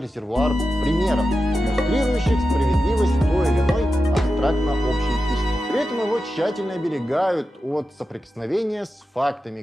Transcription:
0.36 analog synth bass G#1, string section G#3, upright piano B3, synth arpeggio sound G#4, violin B5, shaker
0.47 synth arpeggio sound D#4
0.53 string section B4
0.59 upright piano D#4, synth arpeggio sound F#4, shaker
0.71 string section D#4, shaker
0.83 shaker
0.96 string section F#4
1.07 upright piano B3, violin A#5, shaker
1.19 shaker
1.31 upright piano D#4, violin G#5, shaker
1.55 upright piano F4, synth arpeggio sound G#4, violin F#5, shaker
1.66 synth arpeggio sound C#5, shaker
1.78 upright piano D#4, synth arpeggio sound G#5, cross-stick, shaker
1.91 synth arpeggio sound D#4
2.02 synth arpeggio sound B4, shaker
2.14 synth arpeggio sound D#5, shaker
2.26 analog synth bass C#2, string section C#3, upright piano B3, synth arpeggio sound G#4, violin A#5, kick, shaker
2.38 synth arpeggio sound D#4
2.48 string section C#4, upright piano C#4, synth arpeggio sound F4, shaker
2.62 shaker
2.73 kick, shaker
2.97 upright piano B3, string section F4, shaker
3.09 shaker
3.21 upright piano D#4, violin G#5, kick, shaker
3.45 upright piano F4, synth arpeggio sound G#4, shaker
3.57 synth arpeggio sound C#5, shaker
3.69 upright piano D#4, synth arpeggio sound G#5, kick, cross-stick, shaker
3.81 synth arpeggio sound D#4
3.93 synth arpeggio sound B4, shaker
4.04 synth arpeggio sound D#5, shaker
4.17 analog synth bass G#1, upright piano G#3, string section G#3, synth arpeggio sound G#4, violin B5, kick, snare, clap
4.21 upright piano B3, string section D#4
4.25 upright piano D#4 G#4
4.32 string section F#4
4.39 string section B4

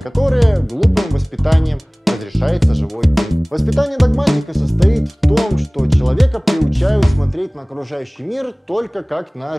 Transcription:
0.01 closed hi-hat
0.15 fingered electric bass F#1, closed hi-hat
0.28 fingered electric bass C#2, closed hi-hat
0.42 fingered electric bass F#1, kick, closed hi-hat
0.56 closed hi-hat
0.70 closed hi-hat
0.83 fingered electric bass F#2, kick, closed hi-hat
0.97 snare, closed hi-hat
1.11 fingered electric bass F#1, closed hi-hat
1.25 closed hi-hat
1.38 fingered electric bass F#1, closed hi-hat
1.52 fingered electric bass E1, kick, closed hi-hat
1.66 closed hi-hat
1.80 closed hi-hat
1.94 closed hi-hat
2.07 snare, closed hi-hat
2.21 closed hi-hat
2.35 fingered electric bass A1, closed hi-hat
2.48 closed hi-hat
2.62 fingered electric bass D2, kick, closed hi-hat
2.76 closed hi-hat
2.90 closed hi-hat
3.03 fingered electric bass D2, kick, closed hi-hat
3.17 snare, closed hi-hat
3.31 fingered electric bass E2, closed hi-hat
3.45 closed hi-hat
3.58 fingered electric bass D2, closed hi-hat
3.72 closed hi-hat
3.86 closed hi-hat
4.00 fingered electric bass D2, kick, closed hi-hat
4.14 closed hi-hat
4.27 fingered electric bass D3, snare, closed hi-hat
4.41 closed hi-hat
4.55 fingered electric bass D2, closed hi-hat
4.68 fingered electric bass A1, closed hi-hat
4.82 fingered electric bass D2, kick, closed hi-hat
4.96 closed hi-hat
5.10 closed hi-hat
5.23 fingered electric bass D3, kick, closed hi-hat
5.37 snare, closed hi-hat, tambourine
5.51 fingered electric bass D2, closed hi-hat
5.65 closed hi-hat
5.79 fingered electric bass D2, closed hi-hat
5.92 fingered electric bass C#2, kick, closed hi-hat
6.06 closed hi-hat
6.20 kick, closed hi-hat
6.34 closed hi-hat
6.48 snare, closed hi-hat, tambourine
6.61 fingered electric bass D2, closed hi-hat
6.75 fingered electric bass B1, open hi-hat
6.89 fingered electric bass C#2, closed hi-hat
7.03 fingered electric bass F#1, kick, snare

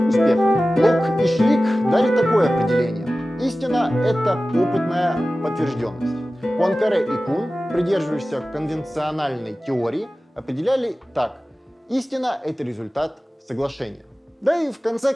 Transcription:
Already playing: nylon-string guitar A3
0.13 nylon-string guitar C4 G4 B4, alto flute E4
0.36 alto flute G4
0.55 nylon-string guitar E3
0.59 alto flute F4
0.76 nylon-string guitar C4 G4 B4, alto flute E4
0.99 alto flute G4
1.18 nylon-string guitar C4 G4 B4
1.39 nylon-string guitar A3 C4 G4 B4
1.83 alto flute G4
2.01 nylon-string guitar C4 G4 B4, alto flute B4
2.22 nylon-string guitar E3, alto flute A4
2.43 nylon-string guitar C4 G4 B4, alto flute G4
2.68 alto flute B4
3.06 nylon-string guitar E3 B3 D4 G#4
3.69 nylon-string guitar B3 D4 G#4
3.90 nylon-string guitar B2, alto flute B4
4.13 alto flute A4
4.35 alto flute G#4
4.53 nylon-string guitar B3 D4 G#4, alto flute F4
4.74 nylon-string guitar E3, alto flute E4
4.97 alto flute F4
5.16 nylon-string guitar B3 D4 G#4
5.20 alto flute G#4
5.39 alto flute G#4
5.58 nylon-string guitar B2 B3 D4 G#4
6.00 nylon-string guitar B3 D4 G#4
6.43 nylon-string guitar A3 C4 G4 B4
6.58 alto flute D5
6.72 alto flute C5
6.86 alto flute B4
7.06 nylon-string guitar C4 G4 B4, alto flute A4
7.27 nylon-string guitar E3, alto flute G4
7.48 alto flute F4
7.69 nylon-string guitar C4 G4 B4, alto flute E4
7.92 alto flute D4
8.11 nylon-string guitar A3 C4 G4 B4, alto flute C4
8.35 alto flute E4
8.55 alto flute G4
8.74 nylon-string guitar C4 G4 B4, alto flute F4
8.95 nylon-string guitar E3, alto flute E4
9.18 alto flute G4
9.37 nylon-string guitar C4 G4 B4, alto flute B4
9.59 alto flute E5
9.79 nylon-string guitar E3 B3 D4 G#4, alto flute D5
10.00 alto flute G#4
10.42 nylon-string guitar B3 D4 G#4
10.63 nylon-string guitar B2, alto flute G#4
11.05 nylon-string guitar B3 D4 G#4, alto flute B4
11.47 nylon-string guitar E3
11.68 nylon-string guitar B3 D4 G#4
12.09 nylon-string guitar B3 D4 G#4
12.31 nylon-string guitar B2, alto flute G#4
12.73 nylon-string guitar B3 D4 G#4, alto flute B4

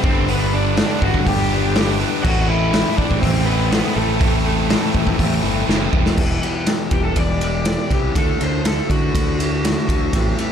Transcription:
0.04 fingered electric bass G1, distorted electric guitar G2 D3 G3 B3 D4, lead electric guitar C4 C5, kick
0.28 distorted electric guitar G2 D3 G3 B3 D4, lead electric guitar B3 B4, open hi-hat
0.52 distorted electric guitar G3 B3 D4, lead electric guitar D4 D5
0.76 distorted electric guitar G2 D3 G3, snare, open hi-hat
0.81 distorted electric guitar B3 D4
1.02 fingered electric bass G1, lead electric guitar F#4 F#5, kick
1.14 fingered electric bass G1, kick
1.26 fingered electric bass G1, distorted electric guitar D3 G3 B3 D4, lead electric guitar G4 G5, kick, open hi-hat
1.52 distorted electric guitar G3 B3 D4
1.75 distorted electric guitar G2 D3 G3 B3 D4, snare, open hi-hat
2.00 distorted electric guitar G3 B3 D4
2.23 fingered electric bass A1, distorted electric guitar A2 E3 A3 C4 E4, lead electric guitar F#4 F#5, kick, crash
2.48 distorted electric guitar A3 C4 E4, lead electric guitar E4 E5
2.71 distorted electric guitar A2 E3 A3 C4, snare, open hi-hat
2.76 distorted electric guitar E4
2.97 fingered electric bass A1, lead electric guitar D4 D5, kick
3.11 fingered electric bass A1, kick
3.20 fingered electric bass A1, distorted electric guitar E3 A3, lead electric guitar C4 C5, kick, open hi-hat
3.25 distorted electric guitar C4 E4
3.46 distorted electric guitar A3 C4 E4, lead electric guitar B3 B4
3.71 distorted electric guitar A2 E3 A3 C4 E4, snare, open hi-hat
3.95 fingered electric bass A1, lead electric guitar A3 A4, distorted electric guitar A3 C4 E4
4.21 distorted electric guitar A2 E3 A3 C4 E4, kick, open hi-hat
4.44 distorted electric guitar A3 C4 E4
4.69 distorted electric guitar A2 E3 A3 C4 E4, snare, open hi-hat
4.95 fingered electric bass A1, kick
5.07 fingered electric bass A1, kick
5.19 fingered electric bass A1, distorted electric guitar E3 A3 C4 E4, kick, open hi-hat
5.43 fingered electric bass G1, distorted electric guitar A3 C4 E4
5.68 fingered electric bass F#1, distorted electric guitar A2 E3 A3 C4 E4, snare
5.92 fingered electric bass E1, distorted electric guitar A3 C4 E4, kick
6.06 snare
6.16 fingered electric bass E1, distorted electric guitar E2 B2 E3, clean electric guitar E2 B2 E3 G3 E4 G4, kick, crash
6.40 clean electric guitar E3 G3 E4 G4, ride
6.65 clean electric guitar E3 G3 E4 G4, snare, ride
6.89 fingered electric bass E1, clean electric guitar E3 G3 E4 G4, kick, ride
6.94 lead electric guitar G4
7.05 lead electric guitar A4
7.16 fingered electric bass E1, lead electric guitar D5, kick, ride
7.39 clean electric guitar E3 G3 E4 G4, ride
7.65 clean electric guitar E2 B2 E3 G3 E4 G4, snare, ride
7.90 fingered electric bass C2, distorted electric guitar E2 B2 E3, lead electric guitar G4, kick, ride
8.13 fingered electric bass D2, clean electric guitar D3 A3 E4 F#4, distorted electric guitar D3 A3, kick, ride
8.18 distorted electric guitar D4, lead electric guitar A4
8.38 fingered electric bass D2, clean electric guitar A3 E4 F#4, ride
8.42 lead electric guitar C5
8.63 clean electric guitar D3 A3 E4 F#4, snare, ride
8.67 lead electric guitar A4
8.89 fingered electric bass D3, clean electric guitar A3 E4 F#4, lead electric guitar F#4, kick, ride
9.14 fingered electric bass D2, kick, ride
9.38 clean electric guitar A3 E4 F#4, ride
9.62 clean electric guitar D3 A3 E4 F#4, snare, ride
9.88 fingered electric bass D2, distorted electric guitar D3 A3 D4, kick, ride
10.13 fingered electric bass A1, distorted electric guitar A2 E3 A3, clean electric guitar A2 E3 G3 C4 G4, kick, ride
10.38 clean electric guitar G3 C4 G4, ride

